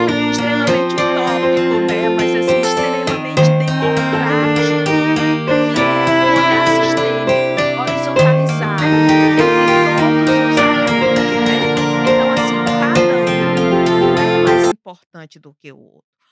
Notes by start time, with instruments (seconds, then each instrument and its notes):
Already playing: steel-string acoustic guitar A#2 F3 A#3 D4, cello F4
0.08 cello D4, nylon-string guitar A#4, steel-string acoustic guitar A#4
0.38 steel-string acoustic guitar A#3, cello D4
0.67 steel-string acoustic guitar F3, cello C4, nylon-string guitar C5
0.98 steel-string acoustic guitar F3, nylon-string guitar D5
1.27 steel-string acoustic guitar F4
1.43 nylon-string guitar C5
1.57 steel-string acoustic guitar C4
1.73 nylon-string guitar A4
1.88 steel-string acoustic guitar F4
2.02 nylon-string guitar A4
2.19 steel-string acoustic guitar C4
2.48 steel-string acoustic guitar G4, nylon-string guitar C5
2.63 steel-string acoustic guitar A4
2.77 steel-string acoustic guitar C4, nylon-string guitar D5
3.07 steel-string acoustic guitar D#3, nylon-string guitar D#5
3.37 steel-string acoustic guitar D#3, nylon-string guitar C5
3.41 cello A#3
3.67 cello C4, steel-string acoustic guitar D#4
3.82 nylon-string guitar A#4
3.97 steel-string acoustic guitar A#3
4.13 nylon-string guitar A4
4.29 cello D4
4.43 nylon-string guitar A4
4.56 steel-string acoustic guitar A#3, nylon-string guitar A#4
4.86 cello D#4, steel-string acoustic guitar G4, nylon-string guitar A#4
5.16 steel-string acoustic guitar A#3, cello D#4
5.48 cello D4, nylon-string guitar C5
5.76 steel-string acoustic guitar C3, cello E4, nylon-string guitar D5
6.07 steel-string acoustic guitar E4
6.22 nylon-string guitar C5
6.36 steel-string acoustic guitar D4
6.51 nylon-string guitar A4
6.66 steel-string acoustic guitar E4
6.82 nylon-string guitar A4
6.97 steel-string acoustic guitar D4
7.27 steel-string acoustic guitar G4, nylon-string guitar C5
7.57 steel-string acoustic guitar D4, nylon-string guitar D5
7.87 steel-string acoustic guitar E4, nylon-string guitar E5
8.16 analog synth pad D#3 G3 A#3 G4 A#4, steel-string acoustic guitar D#3, nylon-string guitar C5
8.49 steel-string acoustic guitar A#3
8.62 nylon-string guitar A#4
8.78 steel-string acoustic guitar D#4, cello D#4
8.92 nylon-string guitar A4
9.09 steel-string acoustic guitar G4
9.22 nylon-string guitar A4
9.38 steel-string acoustic guitar D#4, cello F4, nylon-string guitar A#4
9.67 steel-string acoustic guitar G4, nylon-string guitar A#4
9.98 steel-string acoustic guitar A#3, cello D#4
10.27 steel-string acoustic guitar D#4, nylon-string guitar C5
10.57 steel-string acoustic guitar A#2, analog synth pad D3 F3 F4, cello D4, nylon-string guitar D5
10.87 cello A#3, steel-string acoustic guitar A#3
11.01 nylon-string guitar C5
11.16 steel-string acoustic guitar D4
11.32 nylon-string guitar A#4
11.46 steel-string acoustic guitar A#4
11.61 nylon-string guitar A#4
11.77 steel-string acoustic guitar D4
12.06 steel-string acoustic guitar A#4, nylon-string guitar C5
12.36 steel-string acoustic guitar A#3, nylon-string guitar D5
12.66 steel-string acoustic guitar D4, nylon-string guitar F5
12.94 analog synth pad C3 A3 A4, steel-string acoustic guitar F3, nylon-string guitar C5
13.27 steel-string acoustic guitar C4
13.41 nylon-string guitar A4
13.57 steel-string acoustic guitar F4
13.71 nylon-string guitar G4
13.86 steel-string acoustic guitar A4
14.01 nylon-string guitar G4
14.17 steel-string acoustic guitar F4, nylon-string guitar A4
14.47 steel-string acoustic guitar G4, nylon-string guitar A4
14.63 steel-string acoustic guitar A4